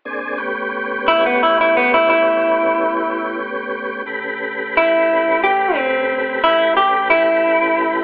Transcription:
X:1
M:12/8
L:1/16
Q:3/8=60
K:Amix
V:1 name="Clean electric guitar"
z6 E B, E E B, E E8 z4 | z4 E4 G2 =C4 E2 G2 E6 |]
V:2 name="Tonewheel organ"
[_B,,=CD^G]2 [A,,=B,^C=G]16- [A,,B,CG]6 | [C,A,GB]24 |]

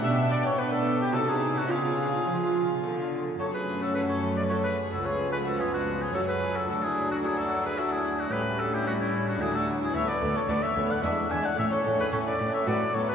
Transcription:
X:1
M:3/4
L:1/16
Q:1/4=110
K:F#m
V:1 name="Oboe"
e2 d c B A2 =G A ^G2 _G | G8 z4 | c B2 A B c2 d c B2 A | c2 B A G F2 G A B2 A |
A G2 F G A2 B A G2 F | B2 A =G F E2 F ^G A2 G | [K:A] e d2 c d e2 f e2 g f | e c2 B c d2 e d2 c B |]
V:2 name="Violin section"
=g8 a4 | ^e8- e2 z2 | A G2 F G A2 B A G2 F | G2 G F ^E D2 E F G2 F |
F E2 D E F2 G F E2 D | =G2 F E D C2 D E F2 E | [K:A] c B2 A B c2 d B2 e d | c A2 G A B2 c B2 A G |]
V:3 name="Violin section"
e2 d c B A2 =G A ^G2 _G | G8 z4 | C12 | B,8 C4 |
D12 | C8 D4 | [K:A] B,2 B,2 B,2 B,2 D2 D2 | C2 C2 C2 C2 B,2 B,2 |]
V:4 name="Lute"
[B,D=G]8 [_E_G]4 | [G,C^E]12 | z4 [A,CF]4 [A,CF]4 | z4 [B,C^E]4 [A,CF]4 |
z4 [A,DF]4 [A,DF]4 | z4 [A,C=G]4 [A,DF]4 | [K:A] z4 [B,DA]4 [B,DG]4 | z4 [A,CA]4 [B,F]4 |]
V:5 name="Lute" clef=bass
B,,4 B,4 =C,4 | C,4 ^E,4 D,4 | F,,12 | z8 F,,4 |
D,,12 | A,,8 D,,4 | [K:A] D,,2 D,,2 D,,2 D,,2 E,,2 E,,2 | A,,2 A,,2 A,,2 A,,2 A,,2 A,,2 |]
V:6 name="Viola section"
D4 D4 _E4 | ^E8- E2 z2 | A,12 | ^E,8 F,4- |
F,12 | =G,8 F,4 | [K:A] A,2 A,2 A,2 A,2 G,2 G,2 | A,2 A,2 A,2 A,2 F,2 F,2 |]
V:7 name="Cello section" clef=bass
B,,4 B,4 =C,4 | C,4 ^E,4 D,4 | F,,12 | C,,8 F,,4 |
D,,12 | A,,8 D,,4 | [K:A] D,,2 D,,2 D,,2 D,,2 E,,2 E,,2 | A,,2 A,,2 A,,2 A,,2 A,,2 A,,2 |]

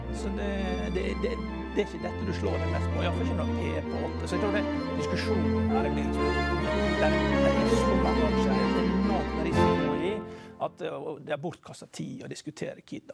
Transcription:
X:1
M:4/4
L:1/16
Q:1/4=126
K:F
V:1 name="Violin section"
a f a f d'4 c'4 a4 | c' a c' a c' a c' a d' b d' b d' b d' b | c' b c' b c' b c' b c' a c' a c' a c' a | f a f a f a f a _d' _c' d' c' d' c' d' c' |
c' a c' a c' a c' a c' b c' b c' b c' b | a2 z12 z2 |]
V:2 name="Violin section"
A12 z4 | z4 e4 d2 c2 B4 | z4 d4 c4 A4 | z4 f4 _e6 _d2 |
A B c2 A B A2 G B A2 G4 | A2 z12 z2 |]
V:3 name="Viola section"
[A,F] [CA] [A,F] [CA] [A,F] [CA] [A,F] [CA] [G,E] [CG] [G,E] [CG] [G,E] [CG] [G,E] [CG] | [A,F] [CA] [A,F] [CA] [A,F] [CA] [A,F] [CA] [B,F] [DB] [B,F] [DB] [B,F] [DB] [B,F] [DB] | [B,G] [CE] [B,G] [CE] [B,G] [CE] [B,G] [CE] [CA] [A,c] [CA] [A,c] [CA] [A,c] [CA] [A,c] | [D,A] [F,F] [D,A] [F,F] [D,A] [F,F] [D,A] [F,F] [F,F] [_A,_A] [F,F] [A,A] [F,F] [A,A] [F,F] [A,A] |
[A,F] [CA] [A,F] [CA] [A,F] [CA] [A,F] [CA] [B,E] [CG] [B,E] [CG] [B,E] [CG] [B,E] [CG] | [CF]2 z12 z2 |]
V:4 name="Cello section"
A,12 z4 | z4 E4 D2 C2 B,4 | z4 D4 C4 A,4 | z4 F4 _E6 _D2 |
A, B, C2 A, B, A,2 G, B, A,2 G,4 | A,2 z12 z2 |]
V:5 name="Double bass section" clef=bass
C,,12- C,,2 z2 | F,,16 | E,,8 F,,8 | D,,8 _D,,8 |
C,,12- C,,2 z2 | F,,2 z12 z2 |]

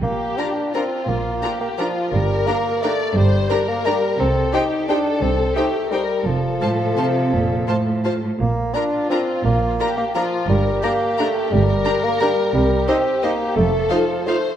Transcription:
X:1
M:3/4
L:1/8
Q:1/4=172
K:Bb
V:1 name="Violin section"
z2 [Bb]2 [Bb]2 | z2 [Bb]2 [Bb]2 | z2 [Bb]2 [Bb]2 | z2 [Bb]2 [Bb]2 |
z2 [cg]2 [cg]2 | z2 [cg]2 [cg]2 | z2 [ca]2 [ca]2 | z2 [ca]2 [ca]2 |
z2 [Bb]2 [Bb]2 | z2 [Bb]2 [Bb]2 | z2 [Bb]2 [Bb]2 | z2 [Bb]2 [Bb]2 |
z2 [ce]2 [ce]2 | z2 [cf]2 [cf]2 |]
V:2 name="Violin section"
G4 F2- | F2 G2 F2 | B4 d2 | c2 B4 |
A2 G2 A2- | A2 G2 B2 | A6- | A4- A z |
z2 F4- | F2 G2 F2 | B2 G4 | B6- |
B2 G4 | A4 c2 |]
V:3 name="Viola section"
z2 [DF]2 [DF]2 | z2 [DF]2 [DF]2 | z2 [DG]2 [DG]2 | z2 [DG]2 [DG]2 |
z2 [EG]2 [EG]2 | z2 [EG]2 [EG]2 | z2 F2 F2 | z2 F2 F2 |
z2 [DF]2 [DF]2 | z2 [DF]2 [DF]2 | z2 [DG]2 [DG]2 | z2 [DG]2 [DG]2 |
z2 [EG]2 [EG]2 | z2 [EF]2 [EF]2 |]
V:4 name="Bassoon"
B,2 D2 C2 | B,3 B, F,2 | G,2 B,2 A,2 | G,3 B, G,2 |
C2 E2 D2 | C2 A,2 G,2 | F,6- | F,4- F, z |
B,2 D2 C2 | B,3 B, F,2 | G,2 B,2 A,2 | G,3 B, G,2 |
G,2 C2 B,2 | A,2 F,2 A,2 |]
V:5 name="Cello section" clef=bass
B,,2 z4 | B,,2 z4 | G,,2 z4 | G,,2 z4 |
C,2 z4 | C,2 z4 | F,,2 A,,2 C,2 | B,,2 A,,3 A,, |
B,,2 z4 | B,,2 z4 | G,,2 z4 | G,,2 z4 |
C,2 z4 | F,,2 z4 |]
V:6 name="Double bass section" clef=bass
B,,,2 z4 | B,,,2 z4 | G,,,2 z4 | G,,,2 z4 |
C,,2 z4 | C,,2 z4 | F,,,2 z4 | F,,,2 z4 |
B,,,2 z4 | B,,,2 z4 | G,,,2 z4 | G,,,2 z4 |
C,,2 z4 | F,,,2 z4 |]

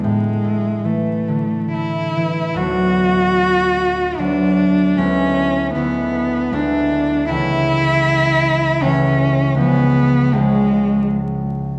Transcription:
X:1
M:3/4
L:1/8
Q:1/4=78
K:A
V:1 name="Cello"
G,2 A,2 E2 | F4 D2 | C2 B,2 D2 | E4 C2 |
B,2 G,2 z2 |]
V:2 name="Harp" clef=bass
A,, A, E, D, A, E, | [D,,F,B,D]4 [D,,F,B,D]2 | [D,,G,B,E]2 [D,,G,B,E]2 [D,,G,B,E]2 | [C,,E,A,C]4 [C,,E,A,C]2 |
[C,,^E,G,C]2 [C,,E,G,C]4 |]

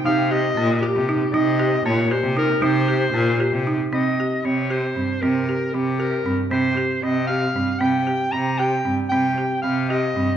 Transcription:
X:1
M:5/8
L:1/16
Q:1/4=116
K:Cphr
V:1 name="Clarinet"
f2 e4 G4 | e4 d2 c2 B2 | c8 z2 | e4 d2 c4 |
B4 G2 B3 z | c4 e2 f4 | g4 b2 g3 z | g4 f2 e4 |]
V:2 name="Marimba"
E2 G2 B,2 G2 E2 | E2 G2 B,2 G2 E2 | E2 G2 B,2 G2 E2 | C2 G2 C2 G2 C2 |
C2 G2 C2 G2 C2 | C2 G2 C2 G2 C2 | C2 G2 C2 G2 C2 | C2 G2 C2 G2 C2 |]
V:3 name="Cello" clef=bass
C,4 B,,2 z C,2 z | C,4 B,,2 z C,2 z | C,4 B,,2 z C,2 z | C,2 z2 C,4 G,, z |
C,2 z2 C,4 G,, z | C,2 z2 C,4 G,, z | C,2 z2 C,4 G,, z | C,2 z2 C,4 G,, z |]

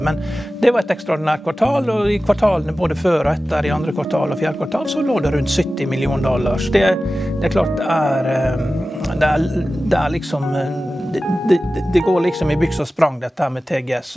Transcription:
X:1
M:4/4
L:1/16
Q:1/4=75
K:Bbm
V:1 name="Tine electric piano"
=d12- d2 z2 | [K:Ebm] z4 [Ee]4 [Dd]6 [A,A]2 | B2 [Dd]4 [Ee]2 [_F_f]6 z2 | z4 [^F^f]4 [Aa]4 [^A^a]4 |]
V:2 name="Tine electric piano"
[^F,A,=D]16 | [K:Ebm] z2 [G,A,DF]6 z4 [G,A,DF]2 z2 | [_F,A,B,G]16 | [^D,^A,^C]6 z8 z2 |]
V:3 name="Fingered electric bass" clef=bass
B,,,2 z6 B,,2 B,,,2 =D,,2 _F,, z | [K:Ebm] E,,3 z6 z D,,2 z2 =G,,,2 | G,,,2 z A,,,4 z3 A,,,2 z B,,, =C,,2 | =B,,,3 z6 z ^A,,,2 z2 B,,,2 |]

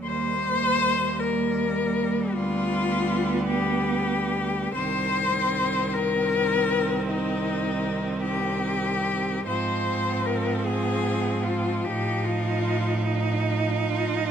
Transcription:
X:1
M:12/8
L:1/8
Q:3/8=51
K:Fdor
V:1 name="Cello"
c3 B3 F3 G3 | c3 B3 E3 G3 | c2 B A2 F G F2 E2 F |]
V:2 name="Cello"
B,6 =B,6 | C12 | C6 E6 |]
V:3 name="Cello" clef=bass
G,12 | E,12 | F,12 |]
V:4 name="Cello" clef=bass
E,,6 D,,6 | C,,12 | A,,6 =A,,6 |]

